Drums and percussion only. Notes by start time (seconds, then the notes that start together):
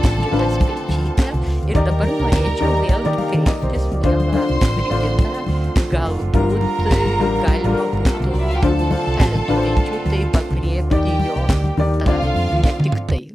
0.03 kick, snare, clap, closed hi-hat, tambourine, muted conga
0.18 closed hi-hat, high conga, low conga
0.32 open hi-hat, low conga
0.49 closed hi-hat
0.60 kick, closed hi-hat, muted conga, high conga
0.77 closed hi-hat
0.89 open hi-hat, muted conga, high conga
1.06 closed hi-hat
1.17 kick, snare, clap, closed hi-hat, tambourine, muted conga
1.33 closed hi-hat, low conga
1.46 open hi-hat, muted conga
1.63 closed hi-hat
1.74 kick, closed hi-hat, muted conga
1.90 closed hi-hat, high conga
2.03 open hi-hat, high conga
2.19 closed hi-hat
2.32 kick, snare, clap, closed hi-hat, tambourine
2.48 closed hi-hat, high conga, low conga
2.61 open hi-hat, muted conga, low conga
2.77 closed hi-hat
2.89 kick, closed hi-hat, muted conga, high conga
3.05 closed hi-hat
3.18 open hi-hat, muted conga, high conga
3.34 closed hi-hat
3.46 kick, snare, clap, closed hi-hat, tambourine
3.62 closed hi-hat, low conga
3.75 open hi-hat, muted conga
3.92 closed hi-hat
4.03 kick, closed hi-hat
4.20 closed hi-hat, high conga
4.32 open hi-hat, muted conga, high conga
4.49 closed hi-hat
4.61 kick, snare, clap, closed hi-hat, tambourine
4.77 closed hi-hat, high conga, low conga
4.91 open hi-hat, low conga
5.06 closed hi-hat
5.19 kick, closed hi-hat, high conga
5.34 closed hi-hat
5.46 open hi-hat, muted conga, high conga
5.64 closed hi-hat
5.76 kick, snare, clap, closed hi-hat, tambourine, muted conga
5.92 closed hi-hat, low conga
6.05 open hi-hat
6.21 closed hi-hat
6.34 kick, closed hi-hat, muted conga
6.49 closed hi-hat, high conga
6.61 open hi-hat, muted conga, high conga
6.79 closed hi-hat
6.90 kick, snare, clap, closed hi-hat, tambourine, muted conga
7.06 closed hi-hat, high conga, low conga
7.19 open hi-hat, muted conga, low conga
7.36 closed hi-hat
7.47 kick, closed hi-hat, muted conga, high conga
7.64 closed hi-hat
7.75 open hi-hat, muted conga, high conga
7.93 closed hi-hat
8.05 kick, snare, clap, closed hi-hat, tambourine
8.20 closed hi-hat, low conga
8.34 open hi-hat, muted conga
8.51 closed hi-hat
8.63 kick, closed hi-hat
8.79 closed hi-hat, high conga
8.91 open hi-hat, muted conga, high conga
9.08 closed hi-hat
9.20 kick, snare, clap, closed hi-hat, tambourine
9.36 closed hi-hat, high conga, low conga
9.49 open hi-hat, muted conga, low conga
9.65 closed hi-hat
9.77 kick, closed hi-hat, muted conga, high conga
9.93 closed hi-hat
10.05 open hi-hat, muted conga, high conga
10.22 closed hi-hat
10.33 kick, snare, clap, closed hi-hat, tambourine, muted conga
10.50 closed hi-hat, low conga
10.63 open hi-hat
10.80 closed hi-hat
10.91 kick, closed hi-hat, muted conga
11.08 closed hi-hat, high conga
11.19 open hi-hat, muted conga, high conga
11.37 closed hi-hat
11.49 kick, snare, clap, closed hi-hat, tambourine, muted conga
11.64 closed hi-hat, high conga, low conga
11.77 open hi-hat, muted conga, low conga
11.94 closed hi-hat
12.06 kick, closed hi-hat, muted conga, high conga
12.22 closed hi-hat
12.34 open hi-hat, muted conga, high conga
12.52 closed hi-hat
12.63 kick, snare, tambourine, muted conga
12.79 high tom, low conga
12.92 mid tom, muted conga
13.09 floor tom